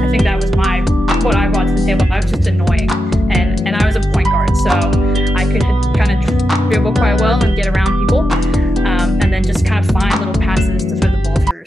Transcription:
Already playing: 808-style bass B1, tine electric piano B2 D3 F#3 B3 D4, clean electric guitar B3
0.19 808-style bass E1, tine electric piano E3, clean electric guitar G4, kick, closed hi-hat
0.41 tine electric piano G3, closed hi-hat
0.53 808-style bass E1, kick
0.64 tine electric piano B3, clean electric guitar D6, closed hi-hat
0.87 808-style bass E1, tine electric piano D4, kick, closed hi-hat
1.09 clean electric guitar E3, tine electric piano E4, clap, closed hi-hat
1.21 closed hi-hat
1.32 808-style bass E1, tine electric piano D4, kick, closed hi-hat
1.54 tine electric piano B3, clean electric guitar G4, closed hi-hat
1.77 tine electric piano G3, open hi-hat
2.00 808-style bass F#1, tine electric piano F#2, clean electric guitar F#3, kick, closed hi-hat
2.22 tine electric piano E3, closed hi-hat
2.34 808-style bass F#2, kick
2.45 tine electric piano F#3, closed hi-hat
2.67 808-style bass F#1, tine electric piano A3, kick, closed hi-hat
2.79 closed hi-hat
2.89 tine electric piano C#4, clap, closed hi-hat
3.12 808-style bass F#1, tine electric piano A3, kick, closed hi-hat
3.35 808-style bass F#1, clean electric guitar F#3, tine electric piano F#3, kick, closed hi-hat
3.58 tine electric piano E3, closed hi-hat
3.80 808-style bass G1, tine electric piano G2, clean electric guitar G4, kick, closed hi-hat
4.03 tine electric piano D3, closed hi-hat
4.14 808-style bass G1, kick, closed hi-hat
4.25 tine electric piano G3, clean electric guitar B5, closed hi-hat
4.48 808-style bass G1, tine electric piano B3, kick, closed hi-hat
4.59 closed hi-hat
4.70 808-style bass G2, clean electric guitar G3, tine electric piano D4, clap, closed hi-hat
4.82 808-style bass G1, closed hi-hat
4.93 808-style bass G1, tine electric piano B3, kick, closed hi-hat
5.15 tine electric piano G3, clean electric guitar G4, closed hi-hat
5.27 closed hi-hat
5.38 tine electric piano D3, open hi-hat
5.60 808-style bass B1, tine electric piano B2, clean electric guitar B3, kick, closed hi-hat
5.83 tine electric piano D3, closed hi-hat
5.94 808-style bass B1, kick
6.05 tine electric piano F#3, closed hi-hat
6.28 808-style bass F#2, tine electric piano B3, kick, closed hi-hat
6.39 closed hi-hat
6.50 tine electric piano D4, clap, closed hi-hat
6.73 808-style bass B2, tine electric piano B3, kick, closed hi-hat
6.96 808-style bass B1, tine electric piano F#3, clean electric guitar B3, kick, closed hi-hat
7.18 tine electric piano D3, closed hi-hat
7.41 808-style bass E1, tine electric piano E3, clean electric guitar G4, kick, closed hi-hat
7.63 tine electric piano G3, closed hi-hat
7.75 808-style bass E1, kick
7.86 tine electric piano B3, clean electric guitar D6, closed hi-hat
8.09 808-style bass E1, tine electric piano D4, kick, closed hi-hat
8.31 clean electric guitar E3, tine electric piano E4, clap, closed hi-hat
8.43 closed hi-hat
8.54 808-style bass E1, tine electric piano D4, kick, closed hi-hat
8.76 tine electric piano B3, clean electric guitar G4, closed hi-hat
8.99 tine electric piano G3, open hi-hat
9.21 808-style bass F#1, tine electric piano F#2, clean electric guitar F#3, kick, closed hi-hat
9.44 tine electric piano E3, closed hi-hat
9.55 808-style bass F#2, kick
9.66 tine electric piano F#3, closed hi-hat
9.89 808-style bass F#1, tine electric piano A3, kick, closed hi-hat
10.00 closed hi-hat
10.11 tine electric piano C#4, clap, closed hi-hat
10.34 808-style bass F#1, tine electric piano A3, kick, closed hi-hat
10.57 808-style bass F#1, clean electric guitar F#3, tine electric piano F#3, kick, closed hi-hat
10.79 tine electric piano E3, closed hi-hat
11.02 808-style bass G1, tine electric piano G2, clean electric guitar G4, kick, closed hi-hat
11.24 tine electric piano D3, closed hi-hat
11.36 808-style bass G1, kick, closed hi-hat
11.47 tine electric piano G3, clean electric guitar B5, closed hi-hat

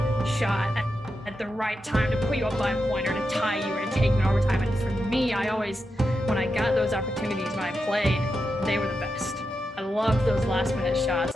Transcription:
Already playing: upright bass A1, oud D4, kamancheh D5
0.20 darbuka tek, frame drum
0.48 darbuka tek, frame drum
0.62 darbuka ka
1.05 darbuka tek, frame drum
1.34 darbuka tek
1.48 darbuka ka
1.62 darbuka tek
1.77 darbuka ka
1.86 oud D4
1.92 upright bass G1, oud C4, kamancheh C5, darbuka dum, frame drum
2.08 darbuka ka
2.22 oud A#3, darbuka tek, frame drum
2.50 oud C4, kamancheh C5, darbuka tek, frame drum
2.59 oud A#3
2.63 oud C4, kamancheh C5, darbuka ka
3.06 oud D4, darbuka tek, frame drum
3.10 kamancheh D5
3.35 oud D#4, kamancheh D#5
3.62 oud D4
3.66 kamancheh D5, darbuka ka
3.87 oud A#3
3.91 oud C4, kamancheh C5
3.96 upright bass G1, frame drum, darbuka dum
4.12 darbuka ka
4.25 darbuka tek, frame drum
4.46 oud A#3, kamancheh C5
4.50 kamancheh A#4, frame drum
4.54 darbuka tek
4.59 oud A#3
4.66 oud A#3, darbuka ka
4.72 oud A#3
4.80 oud A#3
4.90 oud A#3
4.97 oud A#3
5.04 oud A#3
5.12 oud A#3, darbuka tek, frame drum
5.21 oud A#3
5.28 oud A#3
5.36 oud A#3
5.43 oud A#3
5.48 oud A#3
5.71 darbuka ka
5.99 upright bass G1, oud C4, kamancheh C5, darbuka dum, frame drum
6.15 darbuka ka
6.28 oud A#3, kamancheh A#4, darbuka tek, frame drum
6.51 kamancheh D5
6.57 oud C4, kamancheh C5, darbuka tek, frame drum
6.73 darbuka ka
7.02 kamancheh C5
7.16 oud D4, kamancheh D5, darbuka tek, frame drum
7.25 oud D4
7.31 oud D4
7.40 oud D4
7.46 oud D4
7.54 oud D4
7.61 oud D4, kamancheh D5
7.74 oud D#4, kamancheh D#5
8.03 upright bass G1, oud D4, kamancheh D5, darbuka dum, frame drum
8.18 darbuka ka
8.33 oud C4, darbuka tek, frame drum
8.62 oud D4, kamancheh D5, darbuka tek, frame drum
8.77 darbuka ka
9.21 darbuka tek, frame drum
9.49 kamancheh D5, darbuka ka
9.80 darbuka ka
10.02 oud D4, kamancheh C5
10.07 upright bass G1, darbuka dum, frame drum
10.12 oud C4
10.23 darbuka ka
10.37 darbuka tek, frame drum
10.42 oud A#3
10.66 oud C4, kamancheh C5, darbuka tek, frame drum
10.75 kamancheh D5
10.80 kamancheh C5, darbuka ka
10.91 kamancheh D5
10.99 kamancheh C5
11.24 oud D4, kamancheh D5, darbuka tek, frame drum

